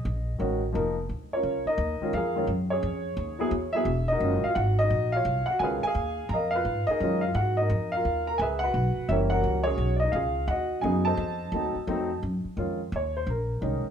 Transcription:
Already playing: G#4 C5 D#5
0.05 A#1
0.38 A1 D#3 G#3 C#4 F#4
0.73 F1 F3 A#3 D#4 A#4
1.09 D2
1.33 C#4 F4 A#4 C#5
1.43 C#2
1.66 D#4 A#4 D#5, muted upright bass stroke
1.78 D#2
2.01 D#3 G#3 C#4 F4, muted upright bass stroke
2.13 F2 F4 G#4 F5
2.17 A#4
2.35 D#3 G#3 C#4 F4
2.47 F#2
2.70 C#4 G#4 C#5
2.83 F2
3.17 D#2
3.39 F#3 B3 E4 G#4
3.51 E2
3.73 F#3 B3 E4 G#4 E5
3.85 E1
4.08 D#4 D#5
4.12 F#4 A#4
4.20 F#1 D#3 G#3 C#4 F4
4.44 F5, muted upright bass stroke
4.49 F4
4.55 G#1 F#5
4.59 F#4
4.79 D#5
4.83 D#4 F#4
4.90 A#1
5.12 F4 C#5 F5
5.25 C2
5.46 F#5, muted upright bass stroke
5.51 F#4
5.59 C#2 D#3 G#3 C#4 F4 B4 G#5
5.63 G#4 F5
5.83 G#4 G#5, muted upright bass stroke
5.87 F5
5.95 D#2
6.29 F2 A#5
6.33 A#4 D#5 F5
6.51 F5
6.55 F4 B4
6.65 G#2
6.87 D#4 G#4 A#4 D#5, muted upright bass stroke
7.00 F#2 D#3 G#3 C#4 F4
7.21 F5
7.26 F4
7.34 G#2 F#5
7.39 F#4
7.57 D#5
7.61 D#4 A#4
7.70 F2
7.92 F5
7.96 F4 A#4
8.05 D#2
8.27 A#4 A#5
8.38 C#2 B4 E5 G#5
8.42 G#4
8.59 F#5
8.64 F#4 B4
8.74 B1
8.96 muted upright bass stroke
9.09 F#1 E3 G3 A#3 C#4 E4 G4 A#4 E5
9.30 F#4 A#4 F#5
9.44 C#2
9.63 C#4 F#4 G#4 C#5
9.78 B1
9.96 D5 D#5
10.04 D#4
10.12 C#2 F4 G#4 F5
10.48 D#2 F#4 D#5 F#5
10.81 F#2 C#3 F#3 B3 D#4 G#4 G#5
11.05 A4 C5 D#5 A5
11.17 F2
11.52 D#2 F#3 A3 C4 D#4
11.75 muted upright bass stroke
11.87 F2 F#3 A3 C4 D#4
12.23 F#2
12.44 muted upright bass stroke
12.56 F2 D#3 G#3 C#4 F4
12.92 D#2 C#5
13.17 C5
13.27 A#1 A#4
13.61 C2 D#3 G#3 C#4 D#4
13.84 muted upright bass stroke

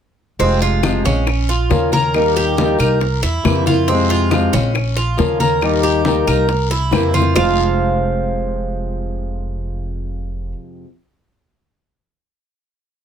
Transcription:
0.39 F1 C3 F3 G#3 C4 F4, high bongo, high conga, long guiro
0.62 F4, high bongo, high conga
0.83 C3 F3 G#3 C4 F4, high bongo, high conga, short guiro, claves
1.04 A#1 G#3 C4 C#4 F4, high conga, short guiro
1.26 muted steel-string acoustic guitar stroke, high bongo, high conga, long guiro, claves
1.49 F4, high bongo, high conga
1.69 D#2 F3 A#3 C#4 F4, high bongo, low bongo, high conga, short guiro
1.92 A#3 C#4 F4 A#4, high bongo, high conga, short guiro
2.14 D#3 G3 A#3 D#4 G4, high bongo, high conga, long guiro, claves
2.36 G4, high bongo, high conga
2.57 D#3 G3 A#3 D#4 G4, high bongo, high conga, short guiro
2.79 C2 A#3 D#4 G4 A#4, short guiro, claves
3.01 muted steel-string acoustic guitar stroke, high bongo, high conga, long guiro
3.23 E2 E4, high bongo, high conga
3.44 F2 C3 E3 A#3 C4 E4, high bongo, low bongo, high conga, short guiro, claves
3.66 A#3 C4 E4 F4, high bongo, high conga, short guiro
3.88 C3 F3 G#3 C4 F4, high bongo, high conga, long guiro
4.10 F4, high bongo, high conga
4.31 C3 F3 G#3 C4 F4, high bongo, high conga, short guiro, claves
4.53 A#1 G#3 C4 C#4 F4, high conga, short guiro
4.74 muted steel-string acoustic guitar stroke, high bongo, high conga, long guiro, claves
4.97 F4, high bongo, high conga
5.17 D#2 F3 A#3 C#4 F4, high bongo, low bongo, high conga, short guiro
5.40 A#3 C#4 F4 A#4, high bongo, high conga, short guiro
5.61 D#3 G3 A#3 D#4 G4, high bongo, high conga, long guiro, claves
5.83 G4, high bongo, high conga
6.05 D#3 G3 A#3 D#4 G4, high bongo, high conga, short guiro
6.27 C2 A#3 D#4 G4 A#4, short guiro, claves
6.49 muted steel-string acoustic guitar stroke, high bongo, high conga, long guiro
6.70 E4, high bongo, high conga
6.91 F2 C3 E3 A#3 C4 E4, high bongo, high conga, short guiro, claves
7.13 A#3 C4 E4 F4, high conga, short guiro
7.22 low bongo
7.33 F1 F2 C3 F3 G#3 C4 F4 C5 F5, low bongo, low conga, long guiro, claves

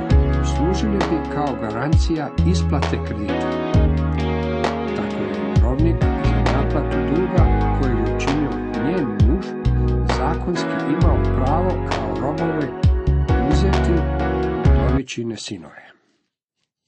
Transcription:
Already playing: E3 A#3 C#4 F#4 C#5
0.09 C#2 E3 B3 C#4 G#4 B5 E6, kick, closed hi-hat
0.33 closed hi-hat
0.56 closed hi-hat
0.79 closed hi-hat
1.01 clap, closed hi-hat
1.25 closed hi-hat
1.47 closed hi-hat
1.70 closed hi-hat
1.93 C#6, kick, closed hi-hat
2.16 closed hi-hat
2.38 E2, closed hi-hat
2.61 closed hi-hat
2.83 clap, closed hi-hat
3.07 closed hi-hat
3.28 E3 B3 C#4 D#4 F#4, closed hi-hat
3.52 closed hi-hat
3.73 D#2 D#3 A#3 C#4 F#4 G#4 C#5 A#5 D#6, kick, closed hi-hat
3.97 closed hi-hat
4.19 A#3, closed hi-hat
4.43 closed hi-hat
4.65 clap, closed hi-hat
4.88 G#3, closed hi-hat
5.11 closed hi-hat
5.34 closed hi-hat
5.56 kick, closed hi-hat
5.79 A#1, closed hi-hat
6.01 D#3 A#3 C#4 F#4, kick, closed hi-hat
6.24 A#1 G#3, clap, closed hi-hat
6.47 G#3, clap, closed hi-hat
6.70 closed hi-hat
6.91 D#3 A#3 C#4 F#4, closed hi-hat
7.16 closed hi-hat
7.36 G#1 D#3 G#3 B3 F#4 G#4 G#5, kick, closed hi-hat
7.61 closed hi-hat
7.83 closed hi-hat
8.06 muted clean electric guitar stroke, closed hi-hat
8.28 muted clean electric guitar stroke, clap, closed hi-hat
8.52 muted clean electric guitar stroke, closed hi-hat
8.73 B3 F#4 A#4, closed hi-hat
8.97 closed hi-hat
9.19 muted clean electric guitar stroke, kick, closed hi-hat
9.43 closed hi-hat
9.64 B1, muted clean electric guitar stroke, closed hi-hat
9.88 closed hi-hat
10.09 B3 F#4 A#4, clap, closed hi-hat
10.34 closed hi-hat
10.55 E3 A#3 C#4 E4 F#4 C#5 A#5 E6, closed hi-hat
10.80 closed hi-hat
11.00 F#1 E3 A#3 C#4 G#4, kick, closed hi-hat
11.25 closed hi-hat
11.47 closed hi-hat
11.70 muted clean electric guitar stroke, closed hi-hat
11.92 clap, closed hi-hat
12.15 muted clean electric guitar stroke, closed hi-hat
12.38 A#3 E4 F#4 F#6, closed hi-hat
12.61 closed hi-hat
12.83 muted clean electric guitar stroke, kick, closed hi-hat
13.07 C#2, closed hi-hat
13.28 E3 A#3 C#4 F#4, muted clean electric guitar stroke, kick, closed hi-hat
13.52 C#2, clap, closed hi-hat
13.74 A#3 E4 F#4, clap, closed hi-hat
13.97 closed hi-hat
14.19 E3 A#3 C#4 F#4, muted clean electric guitar stroke, closed hi-hat
14.42 muted clean electric guitar stroke, closed hi-hat
14.64 C#2 E3 B3 C#4 E4 G#4 C#5 B5 E6, kick, closed hi-hat
14.89 closed hi-hat

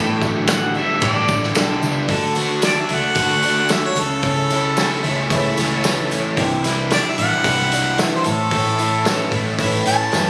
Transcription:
Already playing: A1 A2 D3 G3 A3 D4 E4 G4
0.22 D3 G3 D4 E4, kick, tambourine
0.47 D3 G3 D4 E4 F#5, snare, ride bell, tambourine
0.74 D4 E4 E5, tambourine
0.78 G3
1.00 A1 A2 D3 G3 D4 E4 D5, kick, ride bell, tambourine
1.28 A1 D3 G3 D4 E4, kick, tambourine
1.43 snare
1.55 B1 D3 G3 D4 E4, snare, ride bell, tambourine
1.82 C#2 G3 D4 E4, tambourine
2.08 D2 D3 A3 D4 F#4, kick, open hi-hat, tambourine
2.12 A3 F#4 A4
2.34 A3 D4 F#4, open hi-hat, tambourine
2.61 D3 A3 D4 F#4 D5, snare, open hi-hat, tambourine
2.80 E5
2.87 C#2 A3 D4 F#4, open hi-hat, tambourine
2.93 F#5
3.15 D2 D3 A3 D4 F#4, kick, open hi-hat, tambourine
3.42 A3 D4 F#4, open hi-hat, tambourine
3.69 D3 A3 D4 F#4 E5, snare, open hi-hat, tambourine
3.85 C#5
3.95 C#2 C#3 A3 C#4 E4, open hi-hat, tambourine
4.00 C#4 A4
4.22 C#3 E3 A3 C#4 E4, kick, open hi-hat, tambourine
4.50 A3 C#4 E4, open hi-hat, tambourine
4.77 E3 A3 C#4, snare, open hi-hat, tambourine
4.81 E4
5.03 C#2 A3 C#4 E4, open hi-hat, tambourine
5.30 C#2 C#3 E3 A3 C#4 E4, kick, open hi-hat, tambourine
5.57 C#2 A3 C#4 E4, snare, open hi-hat, tambourine
5.84 E3 A3 C#4 E4, snare, open hi-hat, tambourine
6.10 A3 C#4 E4, open hi-hat, tambourine
6.36 C2 C3 E3 G3 C4 D4 E4 G4, kick, open hi-hat, tambourine
6.41 C3
6.64 G3 D4 E4, snare, open hi-hat, tambourine
6.90 E3 G3 D4 D5, snare, open hi-hat, tambourine
6.95 E4
7.08 E5
7.17 A1 G3 D4 E4 F#5, open hi-hat, tambourine
7.43 C2 C3 E3 G3 D4 E4, kick, open hi-hat, tambourine
7.69 D4 E4, open hi-hat, tambourine
7.73 G3
7.96 E3 G3 D4 E4, snare, open hi-hat, tambourine
8.00 E3 E5
8.15 C5
8.23 A1 A2 A3 C#4 E4 A4, open hi-hat, tambourine
8.27 A3 A4
8.51 A2 E3 A3 C#4 E4, kick, open hi-hat, tambourine
8.76 A3 C#4 E4, open hi-hat, tambourine
9.04 E3 A3 C#4 E4, snare, open hi-hat, tambourine
9.31 A1 C#4 E4, kick, open hi-hat, tambourine
9.35 A3
9.58 A1 A2 E3 A3 C#4 E4, kick, open hi-hat, tambourine
9.84 A1 A3 C#4 E4 A5, open hi-hat, tambourine
10.12 F#2 E3 A3 C#4, snare, open hi-hat, tambourine
10.16 E4

